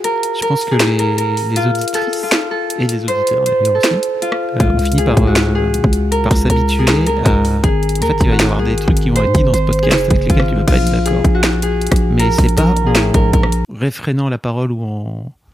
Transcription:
<<
  \new Staff \with { instrumentName = "Harp" } { \time 4/4 \key bes \minor \tempo 4 = 158 bes'4 bes'8. aes'8. bes'8 bes'8 r8 | f'4 a'8. f'8. a'4. | c''4 c''8. a'4~ a'16 f'4 | f'4 aes'8. ges'8. aes'4. |
bes'4 bes'8. aes'8. bes'8 bes'8 r8 | aes'4 bes'8. ges'8. aes'4. | c''4 c''8. aes'4~ aes'16 f'4 | f'4 aes'8. ges'8. aes'4. |
bes'4 bes'8. aes'8. bes'8 bes'8 r8 | }
  \new Staff \with { instrumentName = "808-style bass" } { \clef bass \time 4/4 \key bes \minor r1 | r1 | r1 | des,4. des,4.~ des,16 des,8.~ |
des,8 des,8 des,2 des,4 | aes,,4 ees,16 aes,,16 aes,,4 c,16. aes,,16. aes,,8.~ | aes,,16 aes,16 aes,,8 aes,,4 ges,,8 ges,,8 aes,,4 | bes,,4. bes,,4.~ bes,,16 bes,,8.~ |
bes,,8 bes,,8 bes,,4. bes,,8 bes,,4 | }
  \new DrumStaff \with { instrumentName = "Drums" } \drummode { \time 4/4 hh8 hh8 hh8 hho8 <hc hh sn>8 hh8 hh8 hho8 | \tuplet 3/2 { hh16 r16 r16 hh16 hh16 hh16 } hh8 hh8 <hc hh sn>4 hh8 hh8 | hh8 hh8 hh8 hh8 <hc hh sn>8 hh8 hh16 ss8. | \tuplet 3/2 { <hh bd>16 r16 r16 hh16 hh16 hh16 } hh8 <hh bd>8 <hc hh sn>4 hh16 bd16 hh8 |
hh8 <hh bd>8 hh8 hho8 <hc hh sn>8 hh8 <hh bd>8 hho8 | \tuplet 3/2 { <hh bd>16 r16 r16 hh16 hh16 hh16 } hh8 <hh bd>8 <hc hh sn>4 hh16 bd16 hh8 | hh8 <hh bd>8 hh8 hh8 <hc hh sn>8 <hh bd>8 <hh bd>16 ss8. | <cymc hh bd>8 hh8 hh8 <hh bd>8 <hc hh sn>8 hh8 hh32 hh32 <hh bd ss>32 hh8 r32 |
hh8 <hh hho bd>16 hh16 hh8 hh8 <hc hh sn>8 <hh bd>8 <hh bd>16 ss16 hh8 | }
>>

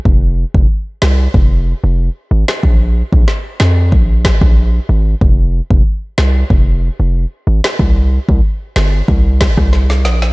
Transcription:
<<
  \new Staff \with { instrumentName = "808-style bass" } { \clef bass \time 4/4 \key bes \dorian \tempo 4 = 93 f,,8. f,,16 r8 c,8 f,,8. f,,8 r16 aes,,16 r16 | bes,,8. bes,,16 r8 f,8 bes,,8. bes,,8. aes,,8 | f,,8. f,,16 r8 c,8 f,,8. f,,8 r16 aes,,16 r16 | c,8. c,16 r8 g,,8 c,8. c,8. bes,,8 | }
  \new DrumStaff \with { instrumentName = "Drums" } \drummode { \time 4/4 bd8. bd16 r8 <ss sn>8 bd4 r8. <ss sn>16 | bd8. bd16 sn8 <ss sn>8 bd8 <bd ss sn>16 bd16 r4 | bd8. bd16 r8 <ss sn>8 bd4 r8. <ss sn>16 | bd8. bd16 r8 <ss sn>8 bd8 <bd ss sn>16 <bd ss>16 sn16 sn16 sn16 sn16 | }
>>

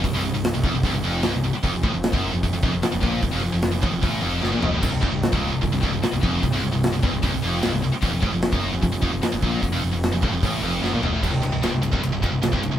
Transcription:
<<
  \new Staff \with { instrumentName = "Distorted electric guitar" } { \clef bass \time 4/4 \tempo 4 = 150 c,16 c,16 c,16 c,8 c,16 e,16 c,16 c,16 c,16 f,8 c,16 c,16 c,16 r16 | f,16 f,16 a,16 f,8 fis,8 f,16 f,16 f,16 f,16 f,16 r16 f,16 bes,8 | f,16 f,16 f,16 f,8 f,16 a,16 f,16 a,8 f,8 fis,16 bes,16 f,16 a,16 | c,16 c,16 e,16 c,8 des,8 c,16 c,16 c,16 c,16 c,16 r16 c,16 f,8 |
c,16 c,16 c,16 c,8 c,16 e,16 c,16 c,16 c,16 f,8 c,16 c,16 c,16 r16 | f,16 f,16 a,16 f,8 fis,8 f,16 f,16 f,16 f,16 f,16 r16 f,16 bes,8 | f,16 f,16 f,16 f,8 f,16 a,16 f,16 a,8 f,8 fis,16 bes,16 f,16 a,16 | c,16 c,16 c,16 c,16 des,16 c,16 c,16 c,16 c,16 c,16 f,16 c,16 c,16 c,16 c,16 c,16 | }
  \new Staff \with { instrumentName = "Distorted electric guitar" } { \clef bass \time 4/4 c,16 c,16 c,16 c,8 c,16 e,16 c,16 c,16 c,16 f,8 c,16 c,16 c,16 r16 | f,16 f,16 a,16 f,8 fis,8 f,16 f,16 f,16 f,16 f,16 r16 f,16 bes,8 | f,16 f,16 f,16 f,8 f,16 a,16 f,16 a,8 f,8 fis,16 bes,16 f,16 a,16 | c,16 c,16 e,16 c,8 des,8 c,16 c,16 c,16 c,16 c,16 r16 c,16 f,8 |
c,16 c,16 c,16 c,8 c,16 e,16 c,16 c,16 c,16 f,8 c,16 c,16 c,16 r16 | f,16 f,16 a,16 f,8 fis,8 f,16 f,16 f,16 f,16 f,16 r16 f,16 bes,8 | f,16 f,16 f,16 f,8 f,16 a,16 f,16 a,8 f,8 fis,16 bes,16 f,16 a,16 | c,16 c,16 c,16 c,16 des,16 c,16 c,16 c,16 c,16 c,16 f,16 c,16 c,16 c,16 c,16 c,16 | }
  \new Staff \with { instrumentName = "Picked electric bass" } { \clef bass \time 4/4 c,,16 c,,16 c,,16 c,,8 c,,16 e,,16 c,,16 c,,16 c,,16 f,,8 c,,16 c,,16 c,,16 r16 | f,,16 f,,16 a,,16 f,,8 fis,,8 f,,16 f,,16 f,,16 f,,16 f,,16 r16 f,,16 bes,,8 | f,,16 f,,16 f,,16 f,,8 f,,16 a,,16 f,,16 a,,8 f,,8 fis,,16 bes,,16 f,,16 a,,16 | c,,16 c,,16 e,,16 c,,8 des,,8 c,,16 c,,16 c,,16 c,,16 c,,16 r16 c,,16 f,,8 |
c,,16 c,,16 c,,16 c,,8 c,,16 e,,16 c,,16 c,,16 c,,16 f,,8 c,,16 c,,16 c,,16 r16 | f,,16 f,,16 a,,16 f,,8 fis,,8 f,,16 f,,16 f,,16 f,,16 f,,16 r16 f,,16 bes,,8 | f,,16 f,,16 f,,16 f,,8 f,,16 a,,16 f,,16 a,,8 f,,8 fis,,16 bes,,16 f,,16 a,,16 | c,,16 c,,16 c,,16 c,,16 des,,16 c,,16 c,,16 c,,16 c,,16 c,,16 f,,16 c,,16 c,,16 c,,16 c,,16 c,,16 | }
  \new DrumStaff \with { instrumentName = "Drums" } \drummode { \time 4/4 <hho bd>4 <hho sn>8 bd8 <hho bd>4 <hho sn>4 | <hho bd>8 bd8 <hho sn>16 bd8. <hho bd>8 bd8 <hho sn>8 bd8 | <hho bd>4 <hho sn>8 bd8 <hho bd>4 sn8 tomfh8 | <cymc bd>8 bd8 <hho sn>16 bd8. <hho bd>8 bd8 <hho sn>8 bd8 |
<hho bd>4 <hho sn>8 bd8 <hho bd>4 <hho sn>4 | <hho bd>8 bd8 <hho sn>16 bd8. <hho bd>8 bd8 <hho sn>8 bd8 | <hho bd>4 <hho sn>8 bd8 <hho bd>4 sn8 tomfh8 | <cymc bd>8 cymr8 <cymr sn>8 cymr16 bd16 cymr8 <bd cymr>8 <cymr sn>16 bd16 cymr8 | }
>>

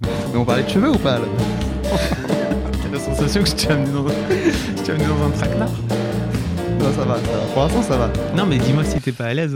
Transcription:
<<
  \new Staff \with { instrumentName = "Steel-string acoustic guitar" } { \clef bass \time 4/4 \key g \dorian \tempo 4 = 133 <d g bes d'>8 r8 <d g bes d'>8 r4 <d g bes d'>8 r4 | <e g d' e'>8 r8 <e g d' e'>8 r4 <e g d' e'>8 r4 | <d g bes d'>8 r8 <d g bes d'>8 r4 <d g bes d'>8 r4 | <d f bes d'>8 r8 <d f bes d'>8 r4 <d f bes d'>8 r4 |
<g, d g bes d'>8 <g bes d'>8 <d g bes d'>8 <g, d g bes d'>8 <d g bes d'>8 <g, d g bes d'>8 <d g bes d'>8 <c e g d' e'>8 | }
  \new Staff \with { instrumentName = "Picked electric bass" } { \clef bass \time 4/4 \key g \dorian g,,8 r16 g,,8. g,,8. g,8. bes,,8 c,8~ | c,8. c8. c,8. g,16 r16 c,8. c,16 r16 | g,,8 r16 g,,8. g,,8. g,8. e,,8. a,,16 | bes,,8. bes,8. bes,,8. f,16 r16 bes,,8. a,,16 r16 |
g,,8 r16 c,8 r16 c,8 g,,8 r16 bes,,8 r16 c,8 | }
  \new DrumStaff \with { instrumentName = "Drums" } \drummode { \time 4/4 <hh bd>8 hh8 <hh sn>8 hh8 <hh bd>8 hh8 <hh sn>8 <hh bd>8 | hh8 hh8 <hh sn>8 hh8 <hh bd>8 hh8 <hh sn>8 hh8 | <hh bd>8 hh8 <hh sn>8 hh8 <hh bd>8 hh8 <hh sn>8 <hh sn>8 | <hh bd>8 hh8 <hh sn>8 hh8 <hh bd>8 hh8 <hh sn>8 tommh16 sn16 |
<cymc bd>8 hh8 <hh bd sn>8 hh8 <hh bd>8 hh8 <hh bd sn>8 hh8 | }
>>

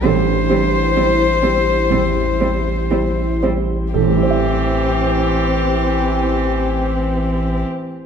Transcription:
<<
  \new Staff \with { instrumentName = "Violin" } { \time 4/4 \key a \minor \tempo 4 = 58 c''2.~ c''8 r8 | g'1 | }
  \new Staff \with { instrumentName = "Ambient pad" } { \time 4/4 \key a \minor <e' g' c''>1 | <e' g' c''>1 | }
  \new Staff \with { instrumentName = "Grand piano" } { \time 4/4 \key a \minor << { a'2.~ a'8 r8 | <a,, a, g e' a' c'' e''>1 | } \\ { a,,8 <g c''>8 <e' c''>8 <g c''>8 e,8 <g c''>8 <e' c''>8 <g c''>8 | r1 | } >> }
  \new Staff \with { instrumentName = "Viola" } { \time 4/4 \key a \minor c'8 c'8 c'8 c'8 c'8 c'8 c'8 c'8 | c'1 | }
  \new Staff \with { instrumentName = "Cello" } { \clef bass \time 4/4 \key a \minor g8 g8 g8 g8 g8 g8 g8 g8 | e1 | }
  \new Staff \with { instrumentName = "Sub bass" } { \clef bass \time 4/4 \key a \minor a,,1 | a,,1 | }
>>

